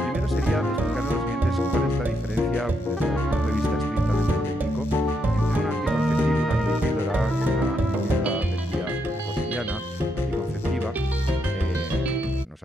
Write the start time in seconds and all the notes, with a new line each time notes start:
Already playing: G#4 C5
0.15 C2, cowbell, high conga, low conga, long guiro
0.30 C4 F4 G#4
0.42 D#4 G4
0.46 G#2 C4 F4 G#4, cowbell, high conga, low conga, low timbale, short guiro
0.62 C4 F4, short guiro
0.78 A#1 A#3 D#4, cowbell, high conga, low conga, long guiro
0.95 C#4
1.10 C#4 F4 A#4, cowbell, high conga, short guiro
1.27 short guiro
1.42 F2, cowbell, high conga, low conga, long guiro
1.57 C#4 F4 A#4
1.73 C#2 C#4 F4 G#4, cowbell, high conga, low conga, low timbale, short guiro
1.90 short guiro
2.05 A#1, cowbell, high conga, long guiro
2.37 C#4 F4 A#4, cowbell, high conga, short guiro
2.54 short guiro
2.69 F2, cowbell, high conga, low conga, long guiro
2.85 C#4 F4 A#4
2.97 C#2 C#4 F4 G4 A#4, high conga
3.01 D#4 G#4, cowbell, low timbale, short guiro
3.16 C#4 F4, short guiro
3.31 D2 A3 D4, cowbell, high conga, low conga, long guiro
3.48 D4
3.64 D4 F#4 A4, cowbell, high conga, short guiro
3.81 short guiro
3.96 A1, cowbell, high conga, low conga, long guiro
4.13 D4 F#4 G#4
4.28 F#2 D4 F#4 A4, cowbell, high conga, low conga, low timbale, short guiro
4.45 short guiro
4.60 D2, cowbell, high conga, long guiro
4.91 D4 F#4 A4, cowbell, high conga, short guiro
5.08 D4, short guiro
5.24 A1 C4, cowbell, high conga, low conga, long guiro
5.39 D4 F#4 A4
5.54 F#2 D4 F#4 G#4, cowbell, high conga, low timbale, short guiro
5.71 C5, short guiro
5.86 D#2 A#4 D#5, cowbell, high conga, low conga, long guiro
6.18 D#4 G4 A#4, cowbell, high conga, short guiro
6.35 short guiro
6.51 A#1, cowbell, high conga, low conga, long guiro
6.66 D#4 G4 A#4
6.82 G2 D#4 G4 A#4, cowbell, high conga, low conga, low timbale, short guiro
6.99 short guiro
7.10 A4
7.14 C2 A#4, cowbell, high conga, low conga, long guiro
7.30 E4
7.41 A4
7.46 E4 G4 A#4 C5, cowbell, high conga, short guiro
7.62 E4, high timbale, short guiro
7.74 D#4
7.78 G2 E4, cowbell, high conga, low conga, long guiro
7.94 E4 G4 C5, low timbale
8.10 E2 E4 G4 C5, cowbell, high conga, low conga, low timbale, short guiro
8.26 E4, low timbale, short guiro
8.41 F2 F4, high timbale, long guiro
8.58 E4
8.72 F4 G4 G#4 C5, high conga, high timbale, short guiro
8.87 C2 F4 G#4 C5, high timbale, short guiro
9.04 G#2 F4 G#4 C5, high timbale, long guiro
9.19 G#4
9.36 F2 F4 G#4 C5, high conga, high timbale, short guiro
9.51 G#4, high timbale, short guiro
9.68 F2 C5, high timbale, long guiro
10.00 F4 G#4 C5, high conga, high timbale, short guiro
10.17 C2 F4 G#4 C5, high timbale, short guiro
10.31 G#2 F4 G#4 A#4, high timbale, long guiro
10.48 high conga
10.64 F2 F4 G#4 A#4, high conga, high timbale, low timbale, short guiro
10.80 high timbale, short guiro
10.96 C2 G4, high timbale, long guiro
11.12 A#4
11.27 E4 G4 A#4 C5, high conga, high timbale, short guiro
11.44 G2 E4 G4 C5, high timbale, short guiro
11.60 E2 E4 G4 A#4, high timbale, long guiro
11.75 C5, high conga
11.90 C2 E4 G4 C5 C#5, high conga, high timbale, low timbale, short guiro
12.06 E4, high timbale, short guiro
12.23 C2, high timbale, long guiro